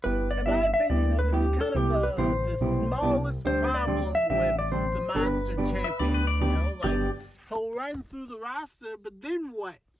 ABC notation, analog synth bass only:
X:1
M:4/4
L:1/8
Q:"Swing" 1/4=142
K:G
V:1 name="Analog synth bass" clef=bass
G,,,4 D,,4 | C,,2 A,,,2 B,,,2 C,,2 | D,,4 A,,,4 | G,,,4 D,,4 |
G,,, z6 z |]